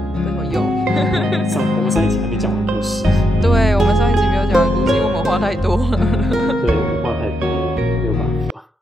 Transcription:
Already playing: C#2 F3 G#3 C#4 F4 G#4
0.14 C#3 F3 G#3 C#4 F4
0.50 G#1 F#3 G#3 C4 F#4 G#4
0.87 G#2 D#3 F#3 G#3 C4 G#4 C5
1.23 D#5
1.59 G#2 D#3 F#3 G#3 C4 G#4 C5
1.95 G#1 F#3 G#3 C4 G#4
2.31 F#3 G#3 C4 G#4
2.69 C5
3.04 F#1 G#2 D#3 F#3 G#3 C4 G#4 D#5
3.41 F1 D#3 G#3 C4 F4
3.76 F2 C3 D#3 G#3 C4 F4 G#4
4.14 G#4
4.49 F2 C3 D#3 G#3 C4 F4
4.54 C5
4.86 G#1 D#3 G#3 F4 A#4 C#5
5.21 D#3 G#3 C4 F4 C5
5.58 F1
5.96 F2 C3 D#3 G#3 C4 F4
6.32 D#3 G#3 C4 F4 A#4
6.67 D#2 D#3 A#3 C#4 F#4 C#5
7.05 D#5
7.41 D#3 A#3 C#4 F#4 C#5
7.77 A#1 A#3 C#4 F#4 A#4
8.13 D#3 A#3 C#4 F#4

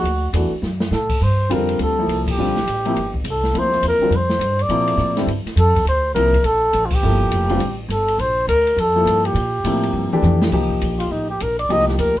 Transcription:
Already playing: F#4
0.03 D2, ride
0.33 E2 E3 A3 D4 F#4, hi-hat pedal, ride
0.51 muted upright bass stroke
0.62 F#2, snare
0.80 snare
0.91 A2 A4, snare, hi-hat pedal
1.09 kick, crash
1.21 G2 C5
1.49 F2 D3 G3 C4 F4 A#4, hi-hat pedal, ride
1.69 ride
1.79 D2 A4, ride
1.98 F3 A#3 E4 A4
2.07 C2, hi-hat pedal, ride
2.27 kick, crash
2.31 G4
2.37 A#1 D3 G3 C4 F4
2.56 snare
2.66 A1, hi-hat pedal, ride
2.85 C3 F3 A#3 E4, ride
2.96 G1, ride
3.14 kick
3.24 C2, hi-hat pedal, ride
3.31 A4
3.44 snare
3.53 D2 C3 F3 A#3 E4, ride
3.58 C5
3.72 snare
3.82 E2, hi-hat pedal, ride
3.88 A#4
4.00 D3 G3 C4 F4, muted upright bass stroke
4.10 F2, ride
4.16 C5
4.30 snare
4.39 G2, hi-hat pedal, ride
4.59 D5, ride
4.69 A#2 C3 F3 A#3 E4, ride
4.88 ride
4.97 A2, hi-hat pedal
5.17 D3 G3 C4 E4, snare, ride
5.27 G2, ride
5.46 muted upright bass stroke, snare, ride
5.56 F2 A4, hi-hat pedal, ride
5.75 kick, ride
5.85 D2 C5, ride
6.15 C2 C3 F3 A#3 E4 A#4, hi-hat pedal, ride
6.33 kick, ride
6.43 A#1 A4, ride
6.73 A1, hi-hat pedal, ride
6.85 F4
6.90 G4, kick, crash
7.03 G1 F3 A#3 E4 A4
7.31 F1, hi-hat pedal, ride
7.49 D3 G3 C4 F4, ride
7.59 A1, ride
7.88 G1 A4, hi-hat pedal, ride
8.08 ride
8.18 A#1 C5, ride
8.47 D2 A#4, hi-hat pedal, ride
8.67 ride
8.76 F2 A4, ride
8.96 F3 A#3 E4 A4
9.05 G2, hi-hat pedal, ride
9.25 G4, ride
9.34 A#2, ride
9.64 A2 C3 F3 A#3 E4, hi-hat pedal, ride
9.83 ride
9.93 G2
10.12 E3 A3 D4 G4, muted upright bass stroke, mid tom
10.22 F2, hi-hat pedal, mid tom
10.42 snare
10.51 C2 F3 A#3 D#4 G4, kick, crash
10.70 kick
10.81 A#1, hi-hat pedal, ride
11.00 F4, ride
11.11 A1 D#4
11.30 G4
11.40 A#1 A#4, hi-hat pedal, ride
11.59 D5, ride
11.69 C2 F3 A#3 D#4 G4 D#5, ride
11.79 snare
11.88 G4, snare
11.99 D2 A#4, hi-hat pedal, ride
12.17 kick, ride

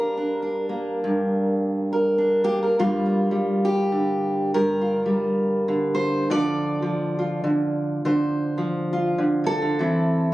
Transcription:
Already playing: G2 G3 A#3 A#4
0.00 D4
0.17 D4
0.42 D4
0.69 A#3
1.04 G2
1.93 A#4
2.18 D4
2.44 A#3 G4
2.63 A#4
2.79 G2 G3 A#3 F4
3.06 A#3
3.31 G3
3.65 G4
3.92 D3
4.54 G2 A#4
4.81 F4
5.06 G3
5.68 D3
5.95 C5
6.30 D3 F3 F4 A4 D5
6.82 F3
7.19 F4
7.44 D3
8.05 D3 C5
8.58 F3
8.93 F4
9.18 D3
9.44 C3 A4
9.62 D3
9.79 E3 C4 E4

